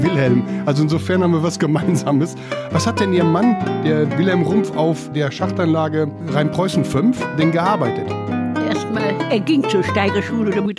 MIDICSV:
0, 0, Header, 1, 3, 480
1, 0, Start_track
1, 0, Tempo, 445434
1, 37, Time_signature, 4, 2, 24, 8
1, 11486, End_track
2, 0, Start_track
2, 0, Title_t, "Hollow-body jazz guitar"
2, 0, Program_c, 0, 26
2, 57, Note_on_c, 0, 64, 71
2, 1444, Note_off_c, 0, 64, 0
2, 2711, Note_on_c, 0, 74, 76
2, 2927, Note_off_c, 0, 74, 0
2, 2976, Note_on_c, 0, 72, 63
2, 3180, Note_off_c, 0, 72, 0
2, 3201, Note_on_c, 0, 71, 77
2, 3412, Note_off_c, 0, 71, 0
2, 3456, Note_on_c, 0, 69, 70
2, 3660, Note_off_c, 0, 69, 0
2, 3689, Note_on_c, 0, 66, 73
2, 3897, Note_off_c, 0, 66, 0
2, 3948, Note_on_c, 0, 67, 74
2, 4147, Note_off_c, 0, 67, 0
2, 4167, Note_on_c, 0, 58, 39
2, 4376, Note_off_c, 0, 58, 0
2, 4430, Note_on_c, 0, 61, 58
2, 4627, Note_off_c, 0, 61, 0
2, 4648, Note_on_c, 0, 67, 67
2, 5071, Note_off_c, 0, 67, 0
2, 7774, Note_on_c, 0, 71, 68
2, 7980, Note_off_c, 0, 71, 0
2, 7990, Note_on_c, 0, 73, 78
2, 8207, Note_off_c, 0, 73, 0
2, 8251, Note_on_c, 0, 70, 74
2, 8458, Note_off_c, 0, 70, 0
2, 8460, Note_on_c, 0, 67, 68
2, 8682, Note_off_c, 0, 67, 0
2, 8731, Note_on_c, 0, 68, 65
2, 8938, Note_off_c, 0, 68, 0
2, 8959, Note_on_c, 0, 59, 38
2, 9172, Note_off_c, 0, 59, 0
2, 9221, Note_on_c, 0, 63, 68
2, 9424, Note_off_c, 0, 63, 0
2, 9431, Note_on_c, 0, 68, 80
2, 9648, Note_off_c, 0, 68, 0
2, 9696, Note_on_c, 0, 69, 74
2, 9901, Note_off_c, 0, 69, 0
2, 9914, Note_on_c, 0, 64, 79
2, 10048, Note_off_c, 0, 64, 0
2, 10387, Note_on_c, 0, 69, 73
2, 10606, Note_off_c, 0, 69, 0
2, 10652, Note_on_c, 0, 72, 76
2, 10859, Note_off_c, 0, 72, 0
2, 10863, Note_on_c, 0, 71, 73
2, 11299, Note_off_c, 0, 71, 0
2, 11337, Note_on_c, 0, 70, 78
2, 11486, Note_off_c, 0, 70, 0
2, 11486, End_track
3, 0, Start_track
3, 0, Title_t, "Nylon-string guitar"
3, 0, Program_c, 1, 24
3, 25, Note_on_c, 1, 48, 64
3, 27, Note_on_c, 1, 55, 54
3, 33, Note_on_c, 1, 57, 51
3, 38, Note_on_c, 1, 64, 58
3, 172, Note_off_c, 1, 55, 0
3, 176, Note_off_c, 1, 57, 0
3, 179, Note_off_c, 1, 64, 0
3, 278, Note_on_c, 1, 55, 61
3, 287, Note_on_c, 1, 57, 52
3, 291, Note_on_c, 1, 64, 59
3, 479, Note_off_c, 1, 55, 0
3, 483, Note_off_c, 1, 57, 0
3, 486, Note_off_c, 1, 64, 0
3, 516, Note_on_c, 1, 55, 49
3, 521, Note_on_c, 1, 57, 46
3, 524, Note_on_c, 1, 64, 49
3, 968, Note_off_c, 1, 48, 0
3, 986, Note_on_c, 1, 43, 55
3, 994, Note_off_c, 1, 55, 0
3, 996, Note_off_c, 1, 57, 0
3, 998, Note_off_c, 1, 64, 0
3, 1230, Note_on_c, 1, 55, 53
3, 1236, Note_on_c, 1, 57, 55
3, 1241, Note_on_c, 1, 64, 62
3, 1915, Note_off_c, 1, 55, 0
3, 1918, Note_off_c, 1, 57, 0
3, 1921, Note_off_c, 1, 64, 0
3, 1928, Note_off_c, 1, 43, 0
3, 1949, Note_on_c, 1, 48, 61
3, 1952, Note_on_c, 1, 55, 48
3, 1958, Note_on_c, 1, 64, 52
3, 1961, Note_on_c, 1, 57, 51
3, 2599, Note_off_c, 1, 55, 0
3, 2601, Note_off_c, 1, 57, 0
3, 2603, Note_off_c, 1, 64, 0
3, 2891, Note_off_c, 1, 48, 0
3, 2909, Note_on_c, 1, 43, 64
3, 2915, Note_on_c, 1, 55, 43
3, 2918, Note_on_c, 1, 57, 44
3, 2923, Note_on_c, 1, 64, 58
3, 3224, Note_off_c, 1, 55, 0
3, 3226, Note_off_c, 1, 57, 0
3, 3229, Note_off_c, 1, 64, 0
3, 3396, Note_on_c, 1, 55, 51
3, 3407, Note_on_c, 1, 57, 52
3, 3409, Note_on_c, 1, 64, 61
3, 3706, Note_off_c, 1, 55, 0
3, 3712, Note_off_c, 1, 57, 0
3, 3712, Note_off_c, 1, 64, 0
3, 3850, Note_off_c, 1, 43, 0
3, 3879, Note_on_c, 1, 46, 60
3, 3882, Note_on_c, 1, 53, 51
3, 3885, Note_on_c, 1, 56, 52
3, 3892, Note_on_c, 1, 61, 60
3, 4188, Note_off_c, 1, 53, 0
3, 4190, Note_off_c, 1, 56, 0
3, 4192, Note_off_c, 1, 61, 0
3, 4362, Note_on_c, 1, 53, 46
3, 4368, Note_on_c, 1, 56, 51
3, 4376, Note_on_c, 1, 61, 49
3, 4682, Note_off_c, 1, 53, 0
3, 4686, Note_off_c, 1, 56, 0
3, 4688, Note_off_c, 1, 61, 0
3, 4814, Note_off_c, 1, 46, 0
3, 4850, Note_on_c, 1, 51, 66
3, 4857, Note_on_c, 1, 59, 56
3, 4857, Note_on_c, 1, 67, 60
3, 4859, Note_on_c, 1, 61, 46
3, 4987, Note_off_c, 1, 59, 0
3, 4987, Note_off_c, 1, 61, 0
3, 4988, Note_off_c, 1, 67, 0
3, 5092, Note_on_c, 1, 59, 48
3, 5096, Note_on_c, 1, 61, 56
3, 5098, Note_on_c, 1, 67, 58
3, 5766, Note_off_c, 1, 59, 0
3, 5768, Note_off_c, 1, 61, 0
3, 5769, Note_off_c, 1, 67, 0
3, 5781, Note_off_c, 1, 51, 0
3, 5806, Note_on_c, 1, 55, 51
3, 5812, Note_on_c, 1, 44, 58
3, 5816, Note_on_c, 1, 60, 48
3, 5820, Note_on_c, 1, 63, 60
3, 6723, Note_off_c, 1, 55, 0
3, 6729, Note_off_c, 1, 60, 0
3, 6730, Note_off_c, 1, 63, 0
3, 6741, Note_off_c, 1, 44, 0
3, 6761, Note_on_c, 1, 51, 64
3, 6766, Note_on_c, 1, 55, 49
3, 6766, Note_on_c, 1, 60, 49
3, 6769, Note_on_c, 1, 63, 56
3, 7202, Note_off_c, 1, 55, 0
3, 7204, Note_off_c, 1, 60, 0
3, 7204, Note_off_c, 1, 63, 0
3, 7241, Note_on_c, 1, 55, 50
3, 7249, Note_on_c, 1, 60, 57
3, 7251, Note_on_c, 1, 63, 53
3, 7681, Note_off_c, 1, 55, 0
3, 7685, Note_off_c, 1, 63, 0
3, 7686, Note_off_c, 1, 60, 0
3, 7696, Note_off_c, 1, 51, 0
3, 7706, Note_on_c, 1, 49, 61
3, 7714, Note_on_c, 1, 53, 49
3, 7718, Note_on_c, 1, 59, 53
3, 7719, Note_on_c, 1, 63, 55
3, 7916, Note_off_c, 1, 59, 0
3, 7917, Note_off_c, 1, 53, 0
3, 7920, Note_off_c, 1, 63, 0
3, 7957, Note_on_c, 1, 53, 50
3, 7961, Note_on_c, 1, 59, 56
3, 7967, Note_on_c, 1, 63, 55
3, 8159, Note_off_c, 1, 53, 0
3, 8161, Note_off_c, 1, 59, 0
3, 8163, Note_off_c, 1, 63, 0
3, 8197, Note_on_c, 1, 53, 47
3, 8204, Note_on_c, 1, 59, 47
3, 8207, Note_on_c, 1, 63, 54
3, 8650, Note_off_c, 1, 49, 0
3, 8676, Note_on_c, 1, 44, 62
3, 8880, Note_off_c, 1, 53, 0
3, 8881, Note_off_c, 1, 59, 0
3, 8884, Note_off_c, 1, 63, 0
3, 8909, Note_on_c, 1, 53, 51
3, 8914, Note_on_c, 1, 59, 54
3, 8920, Note_on_c, 1, 63, 54
3, 9596, Note_off_c, 1, 53, 0
3, 9598, Note_off_c, 1, 59, 0
3, 9601, Note_off_c, 1, 63, 0
3, 9613, Note_off_c, 1, 44, 0
3, 9633, Note_on_c, 1, 48, 62
3, 9637, Note_on_c, 1, 52, 55
3, 9638, Note_on_c, 1, 57, 47
3, 9645, Note_on_c, 1, 62, 53
3, 10282, Note_off_c, 1, 57, 0
3, 10283, Note_off_c, 1, 52, 0
3, 10287, Note_off_c, 1, 62, 0
3, 10573, Note_off_c, 1, 48, 0
3, 10595, Note_on_c, 1, 43, 61
3, 10595, Note_on_c, 1, 52, 46
3, 10599, Note_on_c, 1, 57, 50
3, 10601, Note_on_c, 1, 62, 50
3, 11039, Note_off_c, 1, 52, 0
3, 11040, Note_off_c, 1, 57, 0
3, 11042, Note_off_c, 1, 62, 0
3, 11082, Note_on_c, 1, 52, 54
3, 11088, Note_on_c, 1, 57, 53
3, 11092, Note_on_c, 1, 62, 55
3, 11486, Note_off_c, 1, 43, 0
3, 11486, Note_off_c, 1, 52, 0
3, 11486, Note_off_c, 1, 57, 0
3, 11486, Note_off_c, 1, 62, 0
3, 11486, End_track
0, 0, End_of_file